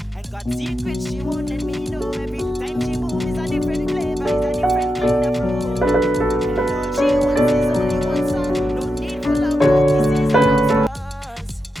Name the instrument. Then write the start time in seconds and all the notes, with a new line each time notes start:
upright piano
0.45 B2
0.85 F#3
1.24 D4
1.62 F#4
2.01 A4
2.38 F#4
2.75 B2
3.12 F#3
3.50 D4
3.87 F#4
4.25 A4 D5
4.63 F#4 F#5
5.01 B2 A4 D5
5.42 F#3
5.81 D4 B4
5.87 A4
5.94 B4
6.20 F#4 A4
6.58 B4
6.97 D4 C#5
7.35 B2 A4 D5
7.75 F#3
8.12 D4
8.49 F#4
9.25 D4
9.60 D3 F#4 C#5
9.99 A3
10.34 C#3 B4
10.70 A3 A4